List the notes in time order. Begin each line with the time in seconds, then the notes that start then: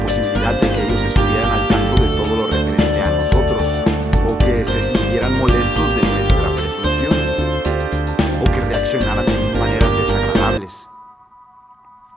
Already playing: G1 A#3 D4 F4 G4
0.08 D5, closed hi-hat
0.23 closed hi-hat
0.34 G1 A#3 D4 F4 G4 C5, closed hi-hat
0.50 closed hi-hat
0.61 G1 A#3 D4 F4 G4, snare
0.77 closed hi-hat
0.88 G1 A#3 D4 F4 G4 A#4, closed hi-hat
1.04 closed hi-hat
1.16 G1 A#3 D4 F4 G4, kick, closed hi-hat
1.31 closed hi-hat
1.43 G1 A#3 D4 F4 G4 A#4, closed hi-hat
1.58 closed hi-hat
1.70 G1 A#3 D4 F4 G4 A4, snare
1.85 closed hi-hat
1.97 D2 A3 D4 F#4 A4, kick, open hi-hat
2.12 closed hi-hat
2.24 A4, closed hi-hat
2.39 closed hi-hat
2.51 D2 A3 D4 F#4 A4 C5, closed hi-hat
2.66 closed hi-hat
2.78 D2 A3 D4 F#4 A4 D5, snare
2.93 closed hi-hat
3.05 D2 A3 D4 F#4 C5, closed hi-hat
3.20 closed hi-hat
3.31 D2 A3 D4 F#4 A4, kick, closed hi-hat
3.48 closed hi-hat
3.59 D2 A3 D4 F#4 A4 G5, closed hi-hat
3.74 F#5, closed hi-hat
3.86 D2 A3 D4 F#4 A4 A5, snare
4.01 closed hi-hat
4.13 F#1 A3 D4 F#4 A4 A5, kick, closed hi-hat
4.28 closed hi-hat
4.39 G1 A#3 D4 F4 G4 D5, kick, closed hi-hat
4.55 closed hi-hat
4.67 G1 A#3 D4 F4 A#4 C5, closed hi-hat
4.83 closed hi-hat
4.94 G1 A#3 D4 F4 G4 C5, snare, tambourine
5.10 closed hi-hat
5.21 G1 A#3 D4 F4 A#4, closed hi-hat
5.36 closed hi-hat
5.48 G1 A#3 D4 F4 G4, kick, closed hi-hat
5.64 closed hi-hat
5.75 A1 A#3 D4 F4 G4, closed hi-hat
5.91 closed hi-hat
6.02 G1 A#3 D4 F4 A#4, snare, tambourine
6.18 closed hi-hat
6.29 D2 C4 D4 F4 A4, kick, open hi-hat
6.45 closed hi-hat
6.57 A4, closed hi-hat
6.72 closed hi-hat
6.83 D2 C4 D4 F4 C5, closed hi-hat
6.99 closed hi-hat
7.10 D2 C4 D4 F4 A4 C5, snare, tambourine
7.26 closed hi-hat
7.38 D2 C4 D4 F4 A4, closed hi-hat
7.53 closed hi-hat
7.64 D2 C4 D4 F4 G4, closed hi-hat
7.80 closed hi-hat
7.92 D2, closed hi-hat
8.07 F5 A5, closed hi-hat
8.19 D2 G5, snare, tambourine
8.34 D5 F5, closed hi-hat
8.45 G1 A#3 D4 F4 G4, kick, open hi-hat
8.61 closed hi-hat
8.73 D5, closed hi-hat
8.88 closed hi-hat
8.99 G1 A#3 D4 F4 G4 C5, closed hi-hat
9.15 closed hi-hat
9.26 G1 A#3 D4 F4 G4, snare, tambourine
9.42 closed hi-hat
9.54 G1 A#3 D4 F4 G4 A#4, closed hi-hat
9.69 closed hi-hat
9.80 G1 A#3 D4 F4 G4 A#4, kick, closed hi-hat
9.96 closed hi-hat
10.08 G1 A#3 D4 F4 G4 A#4, closed hi-hat
10.23 closed hi-hat
10.34 G1 A#3 D4 F4 G4 C5, snare, tambourine
10.50 closed hi-hat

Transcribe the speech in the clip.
posibilidad de que ellos estuvieran al tanto de todo lo referente a nosotros, o que se sintieran molestos de nuestra presunción, o que reaccionaran de mil maneras desagradables.